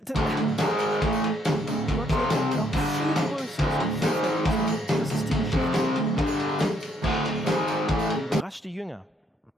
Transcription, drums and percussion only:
0.16 kick medium
0.16 ride medium
0.16 tambourine soft
0.36 ride medium
0.36 tambourine soft
0.48 tambourine soft
0.58 snare loud
0.58 ride loud
0.58 tambourine loud
0.69 tambourine soft
0.79 ride medium
0.79 tambourine medium
0.90 tambourine soft
1.02 kick loud
1.02 ride loud
1.02 tambourine soft
1.13 tambourine medium
1.24 ride medium
1.45 snare loud
1.45 ride loud
1.45 tambourine loud
1.57 tambourine soft
1.67 ride medium
1.67 tambourine medium
1.78 tambourine soft
1.87 kick medium
1.87 ride medium
1.87 tambourine soft
2.09 kick loud
2.09 ride medium
2.09 tambourine soft
2.20 tambourine soft
2.30 snare loud
2.30 ride medium
2.30 tambourine loud
2.40 tambourine soft
2.51 ride medium
2.51 tambourine medium
2.61 tambourine soft
2.72 kick medium
2.72 ride medium
2.72 tambourine soft
2.83 tambourine medium
2.94 ride medium
2.94 tambourine medium
3.16 snare loud
3.16 ride medium
3.16 tambourine loud
3.27 tambourine soft
3.38 ride medium
3.38 tambourine medium
3.49 tambourine soft
3.59 kick loud
3.59 ride medium
3.59 tambourine soft
3.80 ride medium
3.80 tambourine soft
3.91 tambourine soft
4.02 snare loud
4.02 ride loud
4.02 tambourine loud
4.13 tambourine soft
4.24 ride medium
4.24 tambourine medium
4.35 tambourine soft
4.45 kick loud
4.45 ride loud
4.45 tambourine soft
4.56 tambourine medium
4.67 ride medium
4.67 tambourine medium
4.88 snare loud
4.88 ride loud
4.88 tambourine medium
5.10 ride medium
5.10 tambourine medium
5.21 tambourine soft
5.31 kick medium
5.31 ride loud
5.31 tambourine soft
5.52 kick loud
5.52 ride medium
5.52 tambourine soft
5.74 snare loud
5.74 ride medium
5.74 tambourine medium
5.85 tambourine soft
5.96 ride medium
6.05 tambourine soft
6.16 kick loud
6.16 ride medium
6.16 tambourine soft
6.27 tambourine medium
6.40 ride medium
6.49 tambourine soft
6.59 snare loud
6.59 ride medium
6.59 tambourine medium
6.71 tambourine soft
6.80 ride medium
6.80 tambourine medium
6.91 tambourine soft
7.02 kick loud
7.02 tambourine soft
7.02 crash loud
7.24 ride medium
7.24 tambourine soft
7.35 tambourine soft
7.46 snare loud
7.46 ride medium
7.46 tambourine loud
7.68 ride medium
7.68 tambourine medium
7.88 kick loud
7.88 ride medium
7.88 tambourine soft
7.99 tambourine medium
8.10 ride medium
8.32 snare loud
8.32 ride medium
8.32 tambourine loud

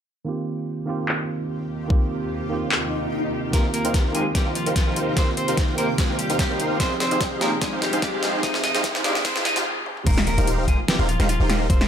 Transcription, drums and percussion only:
1.09 clap medium
1.90 kick loud
2.72 clap loud
3.53 kick medium
3.53 snare soft
3.53 closed hi-hat medium
3.74 closed hi-hat medium
3.85 closed hi-hat medium
3.94 kick medium
3.94 snare soft
3.94 closed hi-hat medium
4.15 closed hi-hat medium
4.35 kick loud
4.35 snare medium
4.35 closed hi-hat medium
4.55 closed hi-hat medium
4.66 closed hi-hat medium
4.76 kick loud
4.76 snare medium
4.76 closed hi-hat medium
4.96 closed hi-hat medium
5.17 kick medium
5.17 snare medium
5.17 closed hi-hat medium
5.37 closed hi-hat medium
5.48 closed hi-hat medium
5.57 kick medium
5.57 snare medium
5.57 closed hi-hat medium
5.78 closed hi-hat medium
5.98 kick loud
5.98 snare medium
5.98 closed hi-hat medium
6.19 closed hi-hat medium
6.30 closed hi-hat medium
6.39 kick loud
6.39 snare medium
6.39 closed hi-hat medium
6.60 closed hi-hat medium
6.80 kick loud
6.80 snare medium
6.80 closed hi-hat medium
7.00 snare medium
7.00 closed hi-hat medium
7.11 closed hi-hat medium
7.21 kick loud
7.21 snare medium
7.21 closed hi-hat medium
7.41 snare medium
7.41 closed hi-hat medium
7.62 kick loud
7.62 snare medium
7.62 closed hi-hat medium
7.82 snare medium
7.82 closed hi-hat medium
7.93 closed hi-hat medium
8.02 kick loud
8.02 snare medium
8.02 closed hi-hat medium
8.23 snare medium
8.23 closed hi-hat medium
8.43 kick loud
8.43 snare medium
8.43 closed hi-hat medium
8.54 snare medium
8.64 snare medium
8.64 closed hi-hat medium
8.75 snare medium
8.75 closed hi-hat medium
8.84 kick loud
8.84 snare medium
8.84 closed hi-hat medium
8.95 snare medium
9.04 snare loud
9.04 closed hi-hat medium
9.15 snare medium
9.25 kick loud
9.25 snare loud
9.25 closed hi-hat medium
9.36 snare medium
9.45 snare loud
9.45 closed hi-hat medium
9.56 snare medium
9.56 closed hi-hat medium
9.86 high tom medium
9.97 mid tom medium
10.07 kick loud
10.07 closed hi-hat medium
10.07 crash loud
10.18 snare medium
10.27 closed hi-hat medium
10.38 closed hi-hat medium
10.47 closed hi-hat medium
10.68 kick medium
10.68 closed hi-hat medium
10.88 snare loud
10.88 closed hi-hat medium
11.09 closed hi-hat medium
11.20 snare medium
11.20 closed hi-hat medium
11.29 closed hi-hat medium
11.50 snare medium
11.50 closed hi-hat medium
11.70 kick loud
11.70 closed hi-hat medium
11.81 snare medium

